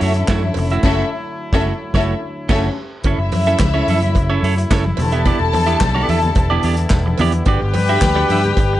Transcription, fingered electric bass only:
0.01 F#2
0.28 F#2
0.55 F1
0.84 F#1
1.53 F#1
1.94 F#1
2.49 F#1
3.04 F#1
3.18 F#1
3.32 F#2
3.60 C#2
3.88 F#2
4.16 F#1
4.42 F#2
4.71 F#1
4.98 E1
5.40 E1
5.53 E2
5.81 B1
6.08 E2
6.36 E1
6.63 E2
6.91 E1
7.19 E2
7.46 G1
7.62 G1
7.75 G2
8.02 D2
8.29 G2
8.57 G1

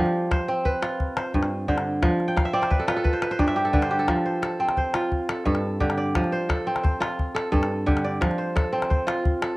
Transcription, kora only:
Already playing: F3 C4 F4 G4 C5
0.31 C5
0.48 C4
0.65 B4
0.82 F4
1.17 C5
1.34 G2
1.68 D3 C5
2.02 F3
2.28 G5
2.36 F5
2.45 E5
2.53 C4 D5
2.62 C5
2.70 B4
2.79 A4
2.88 F4 B4
2.97 A4
3.04 B4
3.13 C5
3.22 B4
3.31 C5
3.39 G2 D5
3.47 E5
3.56 G4
3.65 A4
3.73 D3 B4
3.82 C5
3.91 G4
3.99 A4
4.08 F3
4.26 C5
4.42 A4
4.60 C4
4.77 C5
4.94 F4
5.29 A4
5.45 G2 A4
5.80 D3 G4
5.97 D5
6.15 F3
6.32 C5
6.49 A4
6.67 C4
6.83 C5
7.00 F4
7.35 A4
7.52 G2 A4
7.86 D3 G4
8.04 D5
8.21 F3
8.38 C5
8.56 A4
8.73 C4
8.90 C5
9.07 F4
9.42 A4

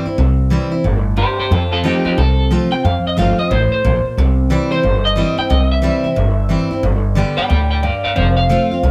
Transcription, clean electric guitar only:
1.18 G4 C5
1.39 G4 C5
1.52 F4 A4
1.72 F4 A4
1.84 D#4 G4
2.05 D#4 G4
2.18 A4
2.72 G5
2.85 F5
3.07 D#5
3.19 F5
3.39 D#5
3.51 C5
3.72 C5
4.72 C5
5.05 D#5
5.39 G5
5.50 D#5
5.72 E5
7.37 D5 G5
7.49 D5 G5
7.70 D5 G5
7.83 D5 F5
8.04 D5 F5
8.16 C5 F5
8.37 F5

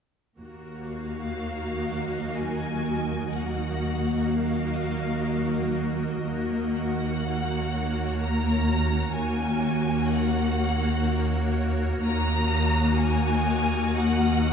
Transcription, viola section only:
0.39 A#3 F#4
3.33 A#3 F#4
6.23 A#3 F#4
9.15 A#3 F#4
12.03 A#3 F#4

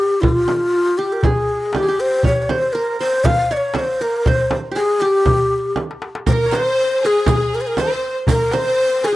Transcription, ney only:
Already playing: G4
0.21 E4
0.33 F4
0.98 G4
1.13 A#4
1.21 A4
1.26 G#4
1.75 G4 G#4
2.00 C5
2.27 C#5
2.42 C#5
2.50 C5
2.73 A#4
3.00 C5
3.25 F5
3.52 D5
3.57 C#5
3.75 C5 C#5
4.02 A#4
4.28 C5
4.76 G#4
5.01 G4
6.29 A#4 C5
6.55 C5
7.06 G#4
7.55 A#4
7.61 C5
7.67 A#4
7.81 C5
8.29 A#4
8.53 C5
9.05 G#4 A4

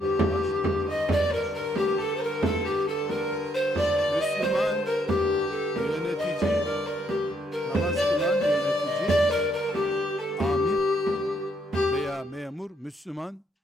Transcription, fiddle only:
Already playing: G4
0.88 D#5
1.10 D5
1.32 A#4
1.54 A#4
1.76 G4
1.98 A4
2.20 A#4
2.43 A4
2.65 G4
2.87 A4
3.09 A#4
3.54 C5
3.76 D5
3.98 D5
4.21 D#5
4.43 C5
4.88 A#4
5.10 G4
5.77 A#4
6.21 D#5
6.35 D#5
6.41 D5
6.86 A#4
7.10 G4
7.53 A#4
7.76 C5
7.98 D5
8.19 C5
8.41 D5
9.08 D5
9.31 A#4
9.53 A#4
9.69 A4
9.75 G4
10.19 A4
10.40 G4
11.74 G4

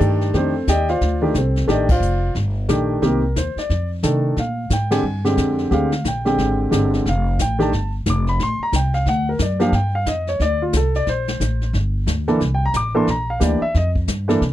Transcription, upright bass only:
0.00 G2
0.34 F2
0.67 D#2
1.01 D2
1.34 C2
1.68 A1
2.00 F1
2.35 G1
2.69 A#1
3.02 C2
3.36 D#2
3.56 muted upright bass stroke
3.70 F2
4.03 C3
4.37 A#2
4.70 G#2
5.03 G2
5.37 F2
5.71 D2
6.04 A#1
6.38 G#1
6.72 G1
7.06 F1
7.39 A1
7.72 G1
8.06 F1
8.39 A1
8.59 muted upright bass stroke
8.72 C2
9.06 D2
9.39 F#2
9.72 G2
10.06 F2
10.40 D2
10.73 C2
11.07 A#1
11.40 A1
11.73 G1
12.07 D2
12.40 C2
12.74 A1
13.07 A#1
13.40 D2
13.61 muted upright bass stroke
13.75 F2
14.08 G2
14.41 C3

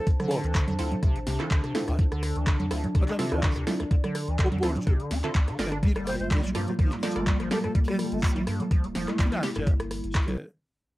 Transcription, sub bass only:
0.44 D2
0.68 F2
1.16 A1
1.27 C2
1.51 D2
1.88 D2
2.36 D2
2.60 F2
3.32 D2
3.56 D2
4.28 D2
4.52 F2
5.11 D2
5.59 G1
6.20 G1
6.44 A#1
7.16 G1
7.40 G1
8.12 G1
8.36 A#1
8.84 D1
8.95 F1
9.19 G1
9.56 G1
10.04 G1
10.28 A#1

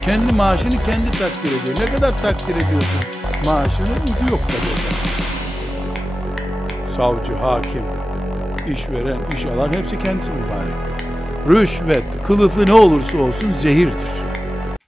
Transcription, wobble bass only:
Already playing: F#1
0.29 F#2
0.50 C#2
1.76 F#1
1.87 F#1
1.97 F#1
2.60 F#2
3.23 F#1
3.65 F#2
3.86 C#2
4.49 E1
5.33 F#1
8.69 E1
12.04 F#1

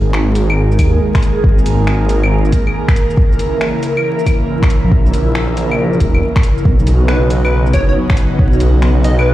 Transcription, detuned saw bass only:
Already playing: G#1
0.79 D#2
1.44 G#1
4.84 A#1
4.92 A#1
6.00 E1
6.65 B1
7.74 F#1
8.39 B1

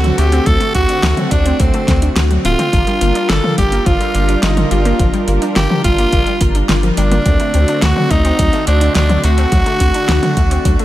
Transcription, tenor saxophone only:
Already playing: F#4
0.18 G4
0.46 A4
0.75 F#4
1.31 D4
1.60 C4
2.45 F4
3.30 A4
3.58 G4
3.86 F4
4.43 D#4
4.71 F4
5.56 G4
5.84 F4
6.98 D4
7.83 F#4
8.11 D#4
8.67 D4
8.95 D4
9.24 F#4

